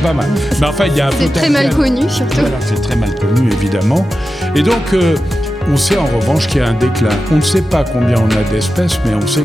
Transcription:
Already playing: analog synth bass C#2, analog synth pad C#3 F3 G#3 D#4 F4, grand piano D#4 F4 C#5, synth bell F4, soft synth lead F4
0.06 synth arpeggio sound F3, closed hi-hat, cabasa
0.21 analog synth bass C#3, soft synth lead G#4, synth bell G#4, open hi-hat
0.36 analog synth bass C#3, synth arpeggio sound C#4, kick, closed hi-hat, cabasa
0.51 analog synth bass C#2, synth arpeggio sound D#3, soft synth lead G#4, synth bell G#4, kick, closed hi-hat, cabasa
0.66 synth arpeggio sound G#3, closed hi-hat, cabasa
0.81 analog synth bass C#3, synth arpeggio sound D#3, grand piano D#4 F4 C#5, kick
0.96 analog synth bass C#3, synth arpeggio sound F3, closed hi-hat, cabasa
1.11 analog synth bass C#2, synth bell C#5, soft synth lead C#5, snare, closed hi-hat, cabasa
1.26 synth arpeggio sound C#4, closed hi-hat, cabasa
1.41 analog synth bass C#3, synth arpeggio sound D#3, open hi-hat
1.56 analog synth bass C#3, synth arpeggio sound G#3, closed hi-hat, cabasa
1.71 analog synth bass G#1, analog synth pad A#2 D#3 G#4, synth arpeggio sound D#3, grand piano D#4 G#4 A#4, kick, closed hi-hat, cabasa
1.86 synth arpeggio sound G#3, closed hi-hat, cabasa
2.01 analog synth bass G#2, soft synth lead F#4, synth bell F#4, closed hi-hat
2.16 analog synth bass G#2, synth arpeggio sound D#4, closed hi-hat, cabasa
2.31 analog synth bass G#1, synth arpeggio sound D#3, snare, closed hi-hat, cabasa
2.46 synth arpeggio sound A#3, closed hi-hat, cabasa
2.61 analog synth bass G#2, synth arpeggio sound D#3, soft synth lead G#4, synth bell G#4, open hi-hat
2.76 analog synth bass G#2, synth arpeggio sound G#3, kick, closed hi-hat, cabasa
2.91 analog synth bass G#1, synth bell G#4, soft synth lead G#4, kick, closed hi-hat, cabasa
3.06 synth arpeggio sound D#4, closed hi-hat, cabasa
3.21 analog synth bass G#2, grand piano D#4 G#4 A#4, synth arpeggio sound G#4
3.36 analog synth bass G#2, synth arpeggio sound A#4, closed hi-hat, cabasa
3.51 analog synth bass G#1, synth arpeggio sound D#4, soft synth lead A#4, synth bell A#4, snare, closed hi-hat, cabasa
3.66 synth arpeggio sound A#3, closed hi-hat, cabasa
3.81 analog synth bass G#2, open hi-hat
3.96 analog synth bass G#2, synth arpeggio sound A#3, closed hi-hat, cabasa
4.11 analog synth bass F#1, analog synth pad C#3 F#3 F#4, synth arpeggio sound F#3, grand piano F#4 G#4 C#5, kick, closed hi-hat, cabasa
4.26 synth arpeggio sound C#4, closed hi-hat, cabasa
4.41 analog synth bass F#2, synth arpeggio sound F#3, synth bell F#4, soft synth lead F#4, closed hi-hat
4.56 analog synth bass F#2, synth arpeggio sound G#3, closed hi-hat, cabasa
4.71 analog synth bass F#1, snare, clap, closed hi-hat, cabasa
4.86 synth arpeggio sound F#4, closed hi-hat, cabasa
5.01 analog synth bass F#2, synth arpeggio sound F#3, synth bell G#4, soft synth lead G#4, open hi-hat
5.16 analog synth bass F#2, synth arpeggio sound C#4, kick, closed hi-hat, cabasa
5.31 analog synth bass F#1, synth arpeggio sound F#3, soft synth lead G#4, synth bell G#4, kick, closed hi-hat, cabasa
5.46 synth arpeggio sound G#3, closed hi-hat, cabasa
5.61 analog synth bass F#2, grand piano F#4 G#4 C#5, kick
5.76 analog synth bass F#2, synth arpeggio sound F#4, closed hi-hat, cabasa
5.91 analog synth bass F#1, synth arpeggio sound F#3, soft synth lead C#5, synth bell C#5, snare, clap, closed hi-hat, cabasa
6.06 synth arpeggio sound C#4, closed hi-hat, cabasa
6.21 analog synth bass F#2, synth arpeggio sound F#3, open hi-hat
6.36 analog synth bass F#2, synth arpeggio sound G#3, closed hi-hat, cabasa
6.51 analog synth bass F#1, grand piano F#4 G#4 C#5, kick, closed hi-hat, cabasa
6.66 synth arpeggio sound F#4, closed hi-hat, cabasa
6.81 analog synth bass F#2, synth arpeggio sound F#3, soft synth lead F#4, synth bell F#4, closed hi-hat
6.96 analog synth bass F#2, synth arpeggio sound C#4, closed hi-hat, cabasa
7.11 analog synth bass F#1, synth arpeggio sound F#3, snare, clap, closed hi-hat, cabasa
7.26 synth arpeggio sound G#3, closed hi-hat, cabasa
7.41 analog synth bass F#2, soft synth lead G#4, synth bell G#4, open hi-hat
7.56 analog synth bass F#2, synth arpeggio sound F#4, kick, closed hi-hat, cabasa
7.71 analog synth bass F#1, synth arpeggio sound F#3, soft synth lead D#5, synth bell D#5, kick, closed hi-hat, cabasa
7.86 synth arpeggio sound C#4, closed hi-hat, cabasa
8.01 analog synth bass F#2, synth arpeggio sound F#3, grand piano F#4 G#4 C#5
8.16 analog synth bass F#2, synth arpeggio sound G#3, closed hi-hat, cabasa
8.31 analog synth bass F#1, soft synth lead C#5, synth bell C#5, snare, clap, closed hi-hat, cabasa
8.46 synth arpeggio sound F#4, closed hi-hat, cabasa
8.61 analog synth bass F#2, synth arpeggio sound F#3, open hi-hat
8.76 analog synth bass F#2, synth arpeggio sound C#4, closed hi-hat, cabasa
8.91 analog synth bass C#2, synth arpeggio sound D#3, analog synth pad F3 G#3 D#4 F4, grand piano D#4 F4 C#5, kick, closed hi-hat, cabasa
9.06 synth arpeggio sound F3, closed hi-hat, cabasa
9.21 analog synth bass C#3, soft synth lead F4, synth bell F4, closed hi-hat
9.36 analog synth bass C#3, synth arpeggio sound C#4, closed hi-hat, cabasa

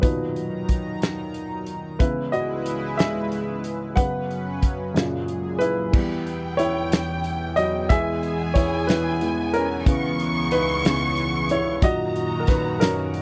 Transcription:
Already playing: analog synth pad F#3
0.02 upright piano A#2 B2 D#3 D#4 B4, analog synth pad D#3 D#4 A#5, kick, closed hi-hat
0.36 closed hi-hat
0.69 kick, closed hi-hat
1.02 snare, closed hi-hat
1.34 closed hi-hat
1.66 closed hi-hat
1.99 upright piano C#3 E3 B3 E4 B4, analog synth pad C#3 G#3 E4 B4, kick, closed hi-hat
2.32 upright piano F#4 D#5, closed hi-hat
2.66 closed hi-hat
2.97 upright piano G#4 E5, snare, closed hi-hat
3.32 closed hi-hat
3.64 closed hi-hat
3.96 upright piano F#2 C#3 B3 B4 F#5, analog synth pad F#2 F#3 C#4 B4, kick, closed hi-hat
4.31 closed hi-hat
4.62 kick, closed hi-hat
4.94 upright piano F#2 A#2 C#3, analog synth pad F#2 A#2 G#4, snare, closed hi-hat
5.28 closed hi-hat
5.59 upright piano E4 B4, closed hi-hat
5.92 analog synth pad E2 E3 B3 G5, upright piano E3 G3 B3, violin section G5, kick, crash
6.27 closed hi-hat
6.57 upright piano E4 C#5, closed hi-hat
6.92 snare, closed hi-hat
7.24 closed hi-hat
7.56 upright piano F#3 D#5, closed hi-hat
7.89 upright piano E3 G#3 B3 G#4 E5, analog synth pad G#4, violin section G#5, kick, closed hi-hat
8.23 closed hi-hat
8.54 upright piano E4 C#5, kick, closed hi-hat
8.87 upright piano E4 B4, snare, closed hi-hat
9.21 upright piano E3 G#3 B3, closed hi-hat
9.53 upright piano C#4 A#4, closed hi-hat
9.86 analog synth pad C#2 C#3 E3, upright piano C#3 E3 B3, violin section C#6, kick, closed hi-hat
10.20 closed hi-hat
10.51 upright piano D#4 B4, closed hi-hat
10.85 upright piano C#3 E3 B3, snare, closed hi-hat
11.17 closed hi-hat
11.49 upright piano E4 C#5, closed hi-hat
11.82 upright piano F#2 A#2 D#3 F#4 D#5, analog synth pad F#2 A#2 D#3 F#4, violin section A#5, kick, closed hi-hat
12.16 closed hi-hat
12.40 upright piano A#4
12.47 upright piano D#4 B4, kick, snare, closed hi-hat
12.80 upright piano C#4 A#4, snare, closed hi-hat
13.14 closed hi-hat

